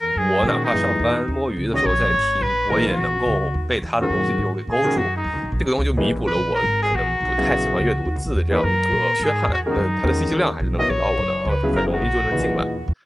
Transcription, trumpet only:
0, 0, Header, 1, 2, 480
1, 0, Start_track
1, 0, Tempo, 282353
1, 1227, Time_signature, 4, 2, 24, 8
1, 21996, End_track
2, 0, Start_track
2, 0, Title_t, "Trumpet"
2, 0, Program_c, 0, 56
2, 0, Note_on_c, 0, 70, 103
2, 299, Note_on_c, 0, 68, 84
2, 325, Note_off_c, 0, 70, 0
2, 803, Note_on_c, 0, 66, 74
2, 828, Note_off_c, 0, 68, 0
2, 1065, Note_off_c, 0, 66, 0
2, 1088, Note_on_c, 0, 63, 77
2, 2431, Note_off_c, 0, 63, 0
2, 2988, Note_on_c, 0, 75, 95
2, 3158, Note_on_c, 0, 73, 115
2, 3183, Note_off_c, 0, 75, 0
2, 4109, Note_on_c, 0, 71, 92
2, 4135, Note_off_c, 0, 73, 0
2, 4589, Note_on_c, 0, 70, 81
2, 4614, Note_off_c, 0, 71, 0
2, 4869, Note_off_c, 0, 70, 0
2, 4879, Note_on_c, 0, 66, 83
2, 6242, Note_off_c, 0, 66, 0
2, 6821, Note_on_c, 0, 66, 81
2, 7696, Note_off_c, 0, 66, 0
2, 7983, Note_on_c, 0, 68, 83
2, 8453, Note_on_c, 0, 66, 85
2, 8478, Note_off_c, 0, 68, 0
2, 8722, Note_off_c, 0, 66, 0
2, 8771, Note_on_c, 0, 63, 76
2, 9362, Note_off_c, 0, 63, 0
2, 10649, Note_on_c, 0, 71, 94
2, 11083, Note_off_c, 0, 71, 0
2, 11123, Note_on_c, 0, 70, 91
2, 11560, Note_off_c, 0, 70, 0
2, 11597, Note_on_c, 0, 68, 90
2, 11811, Note_on_c, 0, 66, 84
2, 11837, Note_off_c, 0, 68, 0
2, 14195, Note_off_c, 0, 66, 0
2, 14489, Note_on_c, 0, 71, 89
2, 14677, Note_on_c, 0, 70, 100
2, 14703, Note_off_c, 0, 71, 0
2, 15698, Note_on_c, 0, 68, 79
2, 15723, Note_off_c, 0, 70, 0
2, 16139, Note_off_c, 0, 68, 0
2, 16189, Note_on_c, 0, 66, 78
2, 16300, Note_off_c, 0, 66, 0
2, 16497, Note_on_c, 0, 63, 75
2, 17819, Note_off_c, 0, 63, 0
2, 18337, Note_on_c, 0, 75, 92
2, 18521, Note_on_c, 0, 73, 103
2, 18546, Note_off_c, 0, 75, 0
2, 19476, Note_off_c, 0, 73, 0
2, 19525, Note_on_c, 0, 71, 84
2, 19946, Note_off_c, 0, 71, 0
2, 19990, Note_on_c, 0, 70, 77
2, 20112, Note_off_c, 0, 70, 0
2, 20281, Note_on_c, 0, 66, 87
2, 21637, Note_off_c, 0, 66, 0
2, 21996, End_track
0, 0, End_of_file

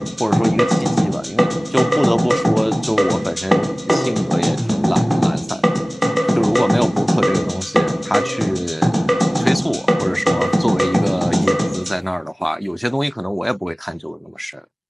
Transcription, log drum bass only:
0, 0, Header, 1, 2, 480
1, 0, Start_track
1, 0, Tempo, 530973
1, 883, Time_signature, 4, 2, 24, 8
1, 10853, End_track
2, 0, Start_track
2, 0, Title_t, "Log drum bass"
2, 0, Program_c, 0, 39
2, 0, Note_on_c, 0, 36, 91
2, 240, Note_off_c, 0, 36, 0
2, 293, Note_on_c, 0, 34, 101
2, 386, Note_off_c, 0, 34, 0
2, 401, Note_on_c, 0, 36, 102
2, 607, Note_off_c, 0, 36, 0
2, 643, Note_on_c, 0, 36, 105
2, 755, Note_off_c, 0, 36, 0
2, 774, Note_on_c, 0, 34, 90
2, 867, Note_off_c, 0, 34, 0
2, 882, Note_on_c, 0, 36, 109
2, 1200, Note_off_c, 0, 36, 0
2, 1256, Note_on_c, 0, 36, 97
2, 1552, Note_off_c, 0, 36, 0
2, 1602, Note_on_c, 0, 34, 93
2, 1807, Note_off_c, 0, 34, 0
2, 1842, Note_on_c, 0, 36, 94
2, 1955, Note_off_c, 0, 36, 0
2, 1973, Note_on_c, 0, 36, 94
2, 2179, Note_off_c, 0, 36, 0
2, 2213, Note_on_c, 0, 36, 95
2, 2306, Note_off_c, 0, 36, 0
2, 2454, Note_on_c, 0, 34, 83
2, 2562, Note_on_c, 0, 38, 89
2, 2575, Note_off_c, 0, 34, 0
2, 2767, Note_off_c, 0, 38, 0
2, 3175, Note_on_c, 0, 36, 100
2, 3472, Note_off_c, 0, 36, 0
2, 3522, Note_on_c, 0, 48, 100
2, 3727, Note_off_c, 0, 48, 0
2, 3896, Note_on_c, 0, 36, 91
2, 3988, Note_off_c, 0, 36, 0
2, 4002, Note_on_c, 0, 34, 97
2, 4115, Note_off_c, 0, 34, 0
2, 4375, Note_on_c, 0, 36, 89
2, 4467, Note_off_c, 0, 36, 0
2, 4484, Note_on_c, 0, 36, 93
2, 4596, Note_off_c, 0, 36, 0
2, 4616, Note_on_c, 0, 34, 99
2, 4708, Note_off_c, 0, 34, 0
2, 4724, Note_on_c, 0, 36, 114
2, 5041, Note_off_c, 0, 36, 0
2, 5094, Note_on_c, 0, 36, 102
2, 5391, Note_off_c, 0, 36, 0
2, 5443, Note_on_c, 0, 33, 91
2, 5648, Note_off_c, 0, 33, 0
2, 5682, Note_on_c, 0, 36, 100
2, 5795, Note_off_c, 0, 36, 0
2, 5816, Note_on_c, 0, 36, 87
2, 6020, Note_off_c, 0, 36, 0
2, 6054, Note_on_c, 0, 36, 96
2, 6147, Note_off_c, 0, 36, 0
2, 6294, Note_on_c, 0, 33, 89
2, 6386, Note_off_c, 0, 33, 0
2, 6404, Note_on_c, 0, 36, 101
2, 6608, Note_off_c, 0, 36, 0
2, 7015, Note_on_c, 0, 36, 91
2, 7364, Note_on_c, 0, 48, 90
2, 7378, Note_off_c, 0, 36, 0
2, 7602, Note_on_c, 0, 36, 94
2, 7616, Note_off_c, 0, 48, 0
2, 7920, Note_off_c, 0, 36, 0
2, 7975, Note_on_c, 0, 34, 98
2, 8067, Note_off_c, 0, 34, 0
2, 8082, Note_on_c, 0, 36, 97
2, 8287, Note_off_c, 0, 36, 0
2, 8324, Note_on_c, 0, 36, 106
2, 8436, Note_off_c, 0, 36, 0
2, 8455, Note_on_c, 0, 34, 88
2, 8547, Note_off_c, 0, 34, 0
2, 8563, Note_on_c, 0, 36, 105
2, 8881, Note_off_c, 0, 36, 0
2, 8935, Note_on_c, 0, 36, 96
2, 9232, Note_off_c, 0, 36, 0
2, 9282, Note_on_c, 0, 34, 92
2, 9487, Note_off_c, 0, 34, 0
2, 9522, Note_on_c, 0, 36, 97
2, 9635, Note_off_c, 0, 36, 0
2, 9655, Note_on_c, 0, 36, 96
2, 9860, Note_off_c, 0, 36, 0
2, 9894, Note_on_c, 0, 36, 99
2, 9987, Note_off_c, 0, 36, 0
2, 10135, Note_on_c, 0, 34, 94
2, 10227, Note_off_c, 0, 34, 0
2, 10243, Note_on_c, 0, 38, 89
2, 10448, Note_off_c, 0, 38, 0
2, 10853, End_track
0, 0, End_of_file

